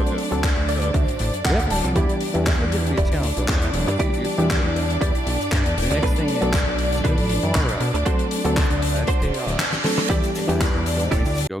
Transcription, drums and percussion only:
0.06 closed hi-hat
0.18 open hi-hat
0.32 closed hi-hat
0.43 kick, clap, closed hi-hat
0.69 open hi-hat
0.82 closed hi-hat
0.94 kick, closed hi-hat
1.08 closed hi-hat
1.19 open hi-hat
1.34 closed hi-hat
1.44 kick, clap, closed hi-hat
1.59 closed hi-hat
1.70 open hi-hat
1.84 closed hi-hat
1.96 kick, closed hi-hat
2.09 closed hi-hat
2.21 open hi-hat
2.34 closed hi-hat
2.46 kick, clap, closed hi-hat
2.72 open hi-hat
2.86 closed hi-hat
2.97 kick, closed hi-hat
3.12 open hi-hat
3.23 open hi-hat
3.37 closed hi-hat
3.48 kick, clap, closed hi-hat
3.62 closed hi-hat
3.74 open hi-hat
3.88 closed hi-hat
4.00 kick, closed hi-hat
4.14 closed hi-hat
4.25 open hi-hat
4.39 closed hi-hat
4.50 kick, clap, closed hi-hat
4.76 open hi-hat
4.90 closed hi-hat
5.01 kick, closed hi-hat
5.15 closed hi-hat
5.27 open hi-hat
5.41 closed hi-hat
5.52 kick, clap, closed hi-hat
5.66 closed hi-hat
5.78 open hi-hat
5.91 closed hi-hat
6.03 kick, closed hi-hat
6.16 closed hi-hat
6.28 open hi-hat
6.42 closed hi-hat
6.53 kick, clap, closed hi-hat
6.79 open hi-hat
6.92 closed hi-hat
7.05 kick, closed hi-hat
7.18 open hi-hat
7.29 open hi-hat
7.42 closed hi-hat
7.54 kick, clap, closed hi-hat
7.69 closed hi-hat
7.80 open hi-hat
7.95 closed hi-hat
8.06 kick, closed hi-hat
8.19 closed hi-hat
8.31 open hi-hat
8.45 closed hi-hat
8.57 kick, clap, closed hi-hat
8.70 closed hi-hat
8.82 open hi-hat
8.96 closed hi-hat
9.07 kick, closed hi-hat
9.22 closed hi-hat
9.34 open hi-hat
9.48 closed hi-hat
9.59 snare, clap, closed hi-hat
9.72 snare, closed hi-hat
9.84 snare, open hi-hat
9.97 snare, open hi-hat
10.10 kick, closed hi-hat, shaker
10.23 closed hi-hat, shaker
10.35 open hi-hat, shaker
10.49 closed hi-hat, shaker
10.61 kick, clap, closed hi-hat, shaker
10.86 open hi-hat, shaker
10.99 closed hi-hat, shaker
11.11 kick, closed hi-hat, shaker
11.25 open hi-hat, shaker
11.37 open hi-hat, shaker

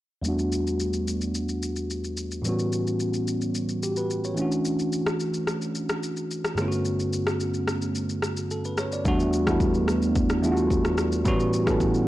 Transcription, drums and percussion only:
0.24 shaker
0.39 shaker
0.52 shaker
0.67 shaker
0.80 shaker
0.93 shaker
1.08 shaker
1.21 shaker
1.35 shaker
1.49 shaker
1.63 shaker
1.76 shaker
1.90 shaker
2.04 shaker
2.17 shaker
2.31 shaker
2.45 shaker
2.59 shaker
2.72 shaker
2.87 shaker
3.00 shaker
3.14 shaker
3.28 shaker
3.41 shaker
3.55 shaker
3.69 shaker
3.83 shaker
3.96 shaker
4.10 shaker
4.24 shaker
4.37 shaker
4.52 shaker
4.65 shaker
4.79 shaker
4.93 shaker
5.07 cross-stick, shaker
5.20 shaker
5.34 shaker
5.47 cross-stick, shaker
5.62 shaker
5.75 shaker
5.89 cross-stick, shaker
6.03 shaker
6.17 shaker
6.31 shaker
6.45 cross-stick, shaker
6.58 cross-stick, shaker
6.72 shaker
6.85 shaker
7.00 shaker
7.13 shaker
7.27 cross-stick, shaker
7.40 shaker
7.54 shaker
7.68 cross-stick, shaker
7.82 shaker
7.95 shaker
8.09 shaker
8.22 cross-stick, shaker
8.37 shaker
8.51 shaker
8.65 shaker
8.78 cross-stick, shaker
8.92 shaker
9.05 kick, shaker
9.20 shaker
9.33 shaker
9.47 kick, cross-stick, shaker
9.60 kick, shaker
9.74 shaker
9.88 cross-stick, shaker
10.02 shaker
10.15 kick, shaker
10.30 cross-stick, shaker
10.44 shaker
10.57 shaker
10.70 kick, shaker
10.85 cross-stick, shaker
10.98 cross-stick, shaker
11.12 shaker
11.25 kick, shaker
11.40 shaker
11.53 shaker
11.67 kick, cross-stick, shaker
11.80 kick, shaker
11.94 shaker

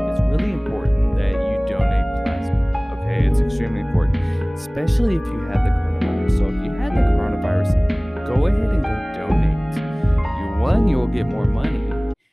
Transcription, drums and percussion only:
0.19 kick
0.38 snare, closed hi-hat
0.66 cross-stick
0.85 kick, closed hi-hat
1.13 kick
1.32 closed hi-hat
1.79 kick, closed hi-hat
2.26 snare, closed hi-hat
2.53 kick
2.73 open hi-hat
3.20 kick, closed hi-hat
3.67 closed hi-hat
3.94 kick
4.14 snare, closed hi-hat
4.41 cross-stick
4.60 closed hi-hat
4.88 kick
5.07 closed hi-hat
5.55 kick, closed hi-hat
6.01 snare, closed hi-hat
6.29 kick
6.48 open hi-hat
6.95 kick, closed hi-hat
7.42 closed hi-hat
7.70 kick
7.89 snare, closed hi-hat
8.17 cross-stick
8.36 kick, closed hi-hat
8.63 kick
8.83 closed hi-hat
9.30 kick, closed hi-hat
9.76 snare, closed hi-hat
10.04 kick
10.24 open hi-hat
10.70 kick, closed hi-hat
11.17 closed hi-hat
11.31 closed hi-hat
11.44 kick, closed hi-hat
11.54 closed hi-hat
11.64 snare, closed hi-hat
11.91 cross-stick
12.10 closed hi-hat

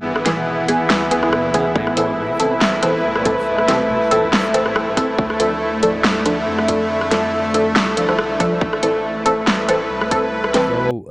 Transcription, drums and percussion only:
0.16 cross-stick
0.26 snare, closed hi-hat
0.68 closed hi-hat
0.90 snare, closed hi-hat
1.11 closed hi-hat
1.23 cross-stick
1.33 cross-stick
1.54 kick, cross-stick, closed hi-hat
1.76 kick
1.87 cross-stick
1.97 closed hi-hat
2.40 closed hi-hat
2.61 snare, closed hi-hat
2.83 cross-stick, closed hi-hat
3.15 cross-stick
3.25 kick, closed hi-hat
3.58 cross-stick
3.68 snare, closed hi-hat
4.11 closed hi-hat
4.33 snare, closed hi-hat
4.54 closed hi-hat
4.66 cross-stick
4.76 cross-stick
4.97 kick, cross-stick, closed hi-hat
5.18 kick
5.30 cross-stick
5.40 closed hi-hat
5.83 closed hi-hat
6.04 snare, closed hi-hat
6.26 cross-stick, closed hi-hat
6.58 cross-stick
6.68 kick, closed hi-hat
7.01 cross-stick
7.11 snare, closed hi-hat
7.54 closed hi-hat
7.76 snare, closed hi-hat
7.97 closed hi-hat
8.09 cross-stick
8.19 cross-stick
8.40 kick, cross-stick, closed hi-hat
8.61 kick
8.73 cross-stick
8.83 closed hi-hat
9.26 closed hi-hat
9.47 snare, closed hi-hat
9.69 cross-stick, closed hi-hat
10.01 cross-stick
10.11 kick, closed hi-hat
10.44 cross-stick
10.54 snare, closed hi-hat

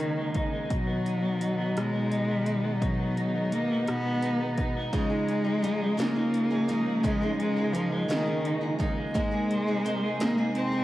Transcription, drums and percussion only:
0.00 closed hi-hat
0.34 kick, closed hi-hat
0.70 kick, closed hi-hat
1.06 closed hi-hat
1.41 closed hi-hat
1.77 cross-stick, closed hi-hat
2.12 closed hi-hat
2.46 closed hi-hat
2.82 kick, closed hi-hat
3.17 closed hi-hat
3.52 closed hi-hat
3.88 cross-stick, closed hi-hat
4.22 closed hi-hat
4.58 kick, closed hi-hat
4.93 kick, closed hi-hat
5.29 closed hi-hat
5.64 closed hi-hat
5.99 snare, closed hi-hat
6.34 closed hi-hat
6.69 closed hi-hat
7.04 kick, closed hi-hat
7.40 closed hi-hat
7.75 closed hi-hat
8.10 snare, closed hi-hat
8.45 closed hi-hat
8.80 kick, closed hi-hat
9.15 kick, closed hi-hat
9.51 closed hi-hat
9.86 closed hi-hat
10.20 snare, closed hi-hat
10.55 closed hi-hat

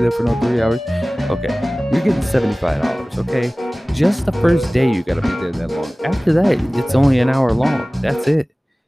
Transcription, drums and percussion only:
0.11 closed hi-hat
0.27 kick, snare, closed hi-hat
0.42 snare
0.56 closed hi-hat
0.71 closed hi-hat
0.87 closed hi-hat
1.02 snare
1.18 snare
1.48 snare
1.62 snare
1.93 snare
2.09 snare
2.22 kick, crash
2.37 closed hi-hat
2.52 closed hi-hat
2.68 kick, snare, closed hi-hat
2.83 snare
2.97 closed hi-hat
3.12 closed hi-hat
3.28 snare, closed hi-hat
3.43 closed hi-hat
3.58 closed hi-hat
3.72 snare, closed hi-hat
3.89 kick, closed hi-hat
4.04 snare
4.19 kick, closed hi-hat
4.33 snare, closed hi-hat
4.49 kick, closed hi-hat
4.63 kick, closed hi-hat
4.79 closed hi-hat
4.93 closed hi-hat
5.09 kick, snare, closed hi-hat
5.24 snare
5.38 closed hi-hat
5.53 closed hi-hat
5.69 snare, closed hi-hat
5.83 closed hi-hat
5.99 closed hi-hat
6.12 kick, snare, closed hi-hat
6.29 closed hi-hat
6.44 snare
6.59 kick, closed hi-hat
6.73 snare, closed hi-hat
6.89 closed hi-hat
7.03 kick, closed hi-hat
7.19 closed hi-hat
7.33 closed hi-hat
7.49 kick, closed hi-hat
7.64 snare
7.93 closed hi-hat
8.09 snare, closed hi-hat
8.23 closed hi-hat

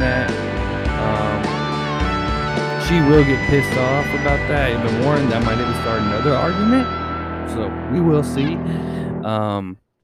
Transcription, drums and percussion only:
0.00 kick
0.28 snare, open hi-hat
0.57 kick, open hi-hat
0.85 kick, open hi-hat
1.15 open hi-hat
1.43 snare, open hi-hat
1.72 open hi-hat
2.00 kick, open hi-hat
2.28 kick, open hi-hat
2.56 snare, open hi-hat
2.85 kick, open hi-hat
3.14 kick, open hi-hat
3.43 open hi-hat
3.71 snare, open hi-hat
4.00 open hi-hat
4.28 kick, open hi-hat
4.57 kick, open hi-hat
4.86 snare
5.01 snare
5.15 snare
5.29 snare
5.42 kick, snare, ride bell

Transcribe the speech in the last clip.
that. Um, she will get pissed off about that even more, and that might even start another argument. So we will see. Um,